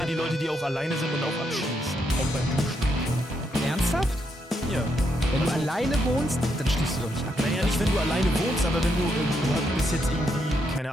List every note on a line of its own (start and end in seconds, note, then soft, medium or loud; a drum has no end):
0.00 1.59 B4 medium
0.05 muted distorted electric guitar stroke soft
0.05 muted overdriven electric guitar stroke medium
0.05 muted fingered electric bass stroke soft
0.17 0.29 E2 medium
0.17 0.29 B2 loud
0.91 1.01 A2 medium
0.91 1.02 E3 medium
1.02 1.12 B2 medium
1.02 1.14 F#3 medium
1.13 1.37 A2 medium
1.13 1.38 E3 medium
1.13 1.38 A3 medium
1.39 1.62 E2 medium
1.39 1.62 B2 medium
1.39 1.62 E3 medium
1.62 1.86 D3 medium
1.62 1.86 A3 medium
1.62 1.86 D4 medium
1.62 snare medium
1.86 2.10 G2 medium
1.86 2.10 D3 medium
1.86 2.10 G3 medium
1.86 mid tom medium
1.98 floor tom medium
2.09 2.21 E1 medium
2.09 2.21 E2 medium
2.09 2.22 B2 loud
2.09 5.90 B3 medium
2.09 5.90 E4 medium
2.09 5.90 G#4 medium
2.09 5.90 E5 medium
2.09 kick loud
2.09 crash loud
2.09 shaker loud
2.21 2.33 E1 medium
2.21 2.33 E2 medium
2.21 2.34 B2 medium
2.34 2.45 E1 medium
2.34 2.45 E2 medium
2.34 2.45 B2 medium
2.34 shaker medium
2.46 2.69 E1 medium
2.46 2.65 E2 medium
2.46 2.66 B2 medium
2.58 snare loud
2.58 open hi-hat medium
2.58 shaker medium
2.70 muted distorted electric guitar stroke medium
2.70 muted fingered electric bass stroke soft
2.70 muted overdriven electric guitar stroke medium
2.81 2.94 G1 loud
2.81 2.93 G2 medium
2.81 2.93 D3 medium
2.81 kick loud
2.81 shaker medium
2.94 3.05 E1 medium
2.94 3.05 E2 medium
2.94 3.06 B2 medium
3.06 3.17 E1 medium
3.06 3.18 E2 medium
3.06 3.19 B2 medium
3.06 open hi-hat medium
3.06 shaker medium
3.18 muted fingered electric bass stroke soft
3.18 muted overdriven electric guitar stroke medium
3.18 muted distorted electric guitar stroke medium
3.31 3.42 E1 medium
3.31 3.42 E2 medium
3.31 3.43 B2 medium
3.43 muted fingered electric bass stroke soft
3.43 muted distorted electric guitar stroke medium
3.43 muted overdriven electric guitar stroke medium
3.43 shaker soft
3.54 3.65 D2 medium
3.54 3.66 D3 medium
3.54 3.66 A3 loud
3.54 snare loud
3.54 open hi-hat medium
3.54 shaker medium
3.66 muted overdriven electric guitar stroke medium
3.66 muted fingered electric bass stroke soft
3.66 muted distorted electric guitar stroke medium
3.78 3.90 A#1 medium
3.78 3.90 A#2 loud
3.78 3.90 F3 loud
3.78 kick medium
3.78 shaker medium
3.90 4.02 E1 medium
3.90 4.02 E2 medium
3.90 4.03 B2 medium
4.03 kick loud
4.03 open hi-hat medium
4.03 shaker medium
4.29 shaker medium
4.51 snare loud
4.51 open hi-hat medium
4.51 shaker medium
4.62 4.73 E1 medium
4.62 4.73 E2 medium
4.62 4.74 B2 medium
4.74 4.85 E1 medium
4.74 4.85 E2 medium
4.74 4.86 B2 medium
4.74 shaker medium
4.86 4.98 E1 medium
4.86 4.97 E2 medium
4.86 4.97 B2 medium
4.98 5.21 E1 medium
4.98 5.17 E2 medium
4.98 5.18 B2 medium
4.98 kick loud
4.98 open hi-hat medium
4.98 shaker medium
5.21 5.45 E1 loud
5.21 5.45 E2 loud
5.21 5.46 B2 loud
5.21 5.46 E3 loud
5.21 kick loud
5.21 shaker medium
5.34 shaker soft
5.45 muted overdriven electric guitar stroke medium
5.45 muted distorted electric guitar stroke medium
5.45 muted fingered electric bass stroke soft
5.45 snare loud
5.45 open hi-hat medium
5.45 shaker loud
5.57 muted overdriven electric guitar stroke medium
5.57 muted distorted electric guitar stroke medium
5.57 muted fingered electric bass stroke soft
5.57 shaker soft
5.70 shaker medium
5.83 5.94 E1 medium
5.83 5.94 E2 medium
5.83 5.94 B2 medium
5.83 snare soft
5.92 6.06 E1 medium
5.92 6.05 E2 loud
5.92 6.06 B2 loud
5.92 9.75 B3 medium
5.92 9.74 E4 medium
5.92 9.74 G#4 medium
5.92 9.75 E5 medium
5.92 kick loud
5.92 open hi-hat medium
5.92 shaker medium
6.07 6.18 E1 medium
6.07 6.17 E2 medium
6.07 6.17 B2 medium
6.18 6.30 E1 medium
6.18 6.29 E2 medium
6.18 6.30 B2 medium
6.18 shaker medium
6.30 6.53 E1 medium
6.30 6.50 E2 medium
6.30 6.50 B2 medium
6.41 snare loud
6.41 open hi-hat medium
6.41 shaker medium
6.54 muted fingered electric bass stroke soft
6.54 muted distorted electric guitar stroke medium
6.54 muted overdriven electric guitar stroke medium
6.66 6.77 G1 medium
6.66 6.77 G2 medium
6.66 6.78 D3 loud
6.66 kick loud
6.66 shaker medium
6.78 6.89 E1 loud
6.78 6.89 E2 medium
6.78 6.89 B2 loud
6.89 7.02 E1 medium
6.89 7.00 E2 medium
6.89 7.03 B2 medium
6.89 open hi-hat medium
6.89 shaker medium
7.01 muted distorted electric guitar stroke medium
7.01 muted fingered electric bass stroke soft
7.01 muted overdriven electric guitar stroke medium
7.14 7.26 E1 medium
7.14 7.25 E2 medium
7.14 7.27 B2 medium
7.14 shaker medium
7.26 muted distorted electric guitar stroke medium
7.26 muted fingered electric bass stroke soft
7.26 muted overdriven electric guitar stroke medium
7.26 shaker soft
7.38 7.50 D2 loud
7.38 7.50 D3 medium
7.38 7.50 A3 loud
7.38 snare loud
7.38 open hi-hat medium
7.38 shaker medium
7.51 muted distorted electric guitar stroke medium
7.51 muted overdriven electric guitar stroke medium
7.51 muted fingered electric bass stroke soft
7.51 snare soft
7.51 shaker soft
7.62 7.73 A#1 medium
7.62 7.74 A#2 medium
7.62 7.74 F3 loud
7.62 kick loud
7.62 shaker medium
7.74 7.86 E1 medium
7.74 7.87 E2 medium
7.74 7.85 B2 medium
7.74 snare soft
7.85 8.09 A1 loud
7.85 8.09 A2 loud
7.85 8.10 E3 medium
7.85 8.10 A3 loud
7.85 kick loud
7.85 open hi-hat medium
7.85 shaker medium
8.10 8.22 B1 medium
8.10 8.21 B2 medium
8.10 8.22 F#3 medium
8.10 shaker medium
8.21 8.34 D2 medium
8.21 8.33 D3 medium
8.21 8.33 A3 loud
8.21 kick loud
8.21 shaker soft
8.33 8.57 A1 medium
8.33 8.57 A2 medium
8.33 8.57 E3 medium
8.33 8.58 A3 loud
8.33 snare loud
8.33 open hi-hat medium
8.33 shaker medium
8.57 8.81 E1 medium
8.57 8.81 E2 medium
8.57 8.81 B2 medium
8.57 8.80 E3 loud
8.57 kick loud
8.57 shaker medium
8.72 shaker soft
8.81 8.94 A1 loud
8.81 8.94 A2 medium
8.81 8.94 E3 loud
8.81 kick loud
8.81 open hi-hat medium
8.81 shaker medium
8.93 9.06 G1 medium
8.93 9.05 G2 medium
8.93 9.04 D3 medium
9.05 9.30 A1 loud
9.05 9.29 A2 medium
9.05 9.30 E3 medium
9.05 9.30 A3 medium
9.05 shaker medium
9.21 shaker soft
9.31 9.43 D2 medium
9.31 9.42 D3 medium
9.31 9.42 A3 loud
9.31 snare medium
9.31 shaker medium
9.42 9.55 E1 medium
9.42 9.54 E2 medium
9.42 9.54 B2 medium
9.42 snare medium
9.42 shaker soft
9.55 9.67 D2 medium
9.55 9.65 D3 medium
9.55 9.66 A3 loud
9.55 snare medium
9.55 shaker medium
9.66 9.79 B1 loud
9.66 9.77 B2 medium
9.66 9.78 F#3 medium
9.66 floor tom medium
9.66 shaker soft
9.77 9.91 E1 medium
9.77 9.89 E2 medium
9.77 9.89 B2 medium
9.77 10.48 G#3 medium
9.77 10.48 B3 soft
9.77 10.49 E4 medium
9.77 kick loud
9.77 crash loud
9.82 9.91 E2 medium
9.82 9.91 B2 medium
9.90 10.02 E1 medium
9.90 10.01 E2 medium
9.90 10.01 B2 medium
10.02 10.14 E1 medium
10.02 10.13 E2 medium
10.02 10.14 B2 medium
10.02 kick medium
10.14 10.38 E1 medium
10.14 10.34 E2 medium
10.14 10.35 B2 medium
10.27 snare loud
10.27 open hi-hat medium
10.38 muted distorted electric guitar stroke medium
10.38 muted fingered electric bass stroke soft
10.38 muted overdriven electric guitar stroke medium
10.49 10.63 G1 medium
10.49 10.60 G2 medium
10.49 10.61 D3 medium
10.49 10.78 E4 medium
10.49 kick medium
10.61 10.75 E1 medium
10.61 10.73 E2 medium
10.61 10.73 B2 loud
10.74 10.78 E2 medium
10.74 10.78 B2 medium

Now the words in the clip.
ja die Leute, die auch alleine sind und auch abschließen, auch beim Duschen und so. Ernsthaft? Ja. Wenn Also- du alleine wohnst, dann schließt du doch nicht ab. Naja, nicht, wenn du alleine wohnst, aber wenn du, äh, du bist jetzt irgendwie, keine